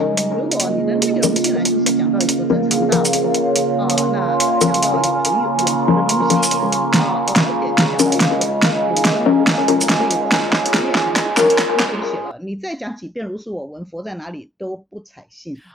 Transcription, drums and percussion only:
0.17 closed hi-hat medium
0.51 closed hi-hat medium
0.60 closed hi-hat medium
1.02 closed hi-hat medium
1.23 closed hi-hat medium
1.23 shaker medium
1.36 closed hi-hat medium
1.44 closed hi-hat medium
1.65 closed hi-hat medium
1.86 closed hi-hat medium
2.21 closed hi-hat medium
2.29 closed hi-hat medium
2.71 closed hi-hat medium
2.92 closed hi-hat medium
3.05 closed hi-hat medium
3.05 shaker medium
3.13 closed hi-hat medium
3.34 closed hi-hat medium
3.55 closed hi-hat medium
3.90 closed hi-hat medium
3.98 closed hi-hat medium
4.40 closed hi-hat medium
4.61 closed hi-hat medium
4.61 shaker medium
4.74 closed hi-hat medium
4.82 closed hi-hat medium
5.04 closed hi-hat medium
5.25 closed hi-hat medium
5.59 closed hi-hat soft
5.67 closed hi-hat medium
6.09 closed hi-hat medium
6.30 closed hi-hat soft
6.43 closed hi-hat medium
6.43 shaker medium
6.51 closed hi-hat medium
6.72 closed hi-hat medium
6.94 snare soft
6.94 closed hi-hat medium
7.28 closed hi-hat soft
7.36 snare medium
7.36 closed hi-hat medium
7.78 snare medium
7.78 closed hi-hat medium
7.99 closed hi-hat medium
7.99 shaker medium
8.12 closed hi-hat medium
8.20 snare medium
8.20 closed hi-hat medium
8.41 closed hi-hat soft
8.62 snare medium
8.62 closed hi-hat medium
8.97 closed hi-hat soft
9.05 snare medium
9.05 closed hi-hat medium
9.47 snare medium
9.47 closed hi-hat medium
9.68 closed hi-hat medium
9.81 closed hi-hat medium
9.81 shaker medium
9.89 snare medium
9.89 closed hi-hat medium
10.11 closed hi-hat soft
10.32 snare medium
10.32 closed hi-hat medium
10.53 snare medium
10.66 closed hi-hat medium
10.74 snare medium
10.74 closed hi-hat medium
10.95 snare medium
11.16 snare medium
11.16 closed hi-hat medium
11.37 snare medium
11.37 closed hi-hat medium
11.37 shaker medium
11.50 closed hi-hat medium
11.58 snare medium
11.58 closed hi-hat medium
11.80 snare medium
11.80 closed hi-hat medium

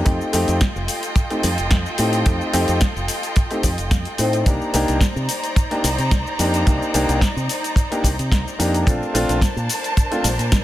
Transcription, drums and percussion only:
0.06 kick loud
0.06 closed hi-hat medium
0.06 shaker soft
0.21 shaker soft
0.33 open hi-hat loud
0.33 shaker medium
0.48 closed hi-hat medium
0.48 shaker soft
0.61 kick loud
0.61 snare loud
0.61 closed hi-hat medium
0.61 shaker soft
0.76 shaker soft
0.88 open hi-hat medium
0.88 shaker medium
1.03 closed hi-hat soft
1.03 shaker soft
1.16 kick loud
1.16 closed hi-hat medium
1.16 shaker soft
1.30 closed hi-hat soft
1.30 shaker soft
1.43 snare medium
1.43 open hi-hat loud
1.43 shaker medium
1.58 closed hi-hat soft
1.58 shaker soft
1.71 kick loud
1.71 snare loud
1.71 closed hi-hat medium
1.71 shaker soft
1.86 shaker soft
1.98 open hi-hat loud
1.98 shaker medium
2.13 closed hi-hat soft
2.13 shaker soft
2.26 kick loud
2.26 closed hi-hat medium
2.26 shaker soft
2.41 shaker soft
2.53 open hi-hat loud
2.53 shaker medium
2.68 closed hi-hat soft
2.68 shaker soft
2.81 kick loud
2.81 snare loud
2.81 closed hi-hat medium
2.81 shaker soft
2.97 shaker soft
3.08 open hi-hat medium
3.08 shaker medium
3.23 closed hi-hat soft
3.23 shaker soft
3.36 kick loud
3.36 closed hi-hat medium
3.36 shaker soft
3.51 closed hi-hat soft
3.51 shaker soft
3.63 kick medium
3.63 open hi-hat loud
3.63 shaker medium
3.78 closed hi-hat soft
3.78 shaker soft
3.91 kick loud
3.91 snare loud
3.91 closed hi-hat medium
3.91 shaker soft
4.05 closed hi-hat soft
4.05 shaker soft
4.18 open hi-hat medium
4.18 shaker medium
4.33 closed hi-hat soft
4.33 shaker soft
4.46 kick loud
4.46 closed hi-hat medium
4.46 shaker soft
4.61 shaker soft
4.74 open hi-hat loud
4.74 shaker medium
4.88 closed hi-hat soft
4.88 shaker soft
5.01 kick loud
5.01 snare loud
5.01 closed hi-hat medium
5.01 shaker soft
5.17 shaker soft
5.29 open hi-hat medium
5.29 shaker medium
5.44 closed hi-hat soft
5.44 shaker soft
5.56 kick loud
5.56 closed hi-hat medium
5.56 shaker soft
5.71 closed hi-hat soft
5.71 shaker soft
5.84 snare medium
5.84 open hi-hat loud
5.84 shaker medium
5.99 closed hi-hat soft
5.99 shaker soft
6.11 kick loud
6.11 snare loud
6.11 closed hi-hat medium
6.11 shaker soft
6.27 shaker soft
6.39 open hi-hat medium
6.39 shaker medium
6.54 closed hi-hat soft
6.54 shaker soft
6.67 kick loud
6.67 closed hi-hat medium
6.67 shaker soft
6.82 shaker soft
6.94 open hi-hat loud
6.94 shaker medium
7.09 closed hi-hat medium
7.09 shaker soft
7.21 kick loud
7.21 snare loud
7.21 closed hi-hat medium
7.21 shaker soft
7.37 shaker soft
7.49 open hi-hat medium
7.49 shaker medium
7.64 closed hi-hat soft
7.64 shaker soft
7.76 kick loud
7.76 closed hi-hat medium
7.76 shaker soft
7.92 closed hi-hat soft
7.92 shaker soft
8.04 kick medium
8.04 open hi-hat loud
8.04 shaker medium
8.19 closed hi-hat soft
8.19 shaker soft
8.32 kick loud
8.32 snare loud
8.32 closed hi-hat medium
8.32 shaker soft
8.48 shaker soft
8.60 open hi-hat medium
8.60 shaker medium
8.74 closed hi-hat soft
8.74 shaker soft
8.87 kick loud
8.87 closed hi-hat medium
8.87 shaker soft
9.03 shaker soft
9.15 open hi-hat loud
9.15 shaker medium
9.29 closed hi-hat medium
9.29 shaker soft
9.41 kick loud
9.41 snare loud
9.41 closed hi-hat medium
9.41 shaker soft
9.57 shaker soft
9.69 open hi-hat medium
9.69 shaker medium
9.84 closed hi-hat soft
9.84 shaker soft
9.97 kick loud
9.97 closed hi-hat medium
9.97 shaker soft
10.12 closed hi-hat soft
10.12 shaker soft
10.24 snare medium
10.24 open hi-hat medium
10.24 shaker medium
10.39 closed hi-hat medium
10.39 shaker soft
10.52 kick loud
10.52 snare loud
10.52 closed hi-hat medium
10.52 shaker soft

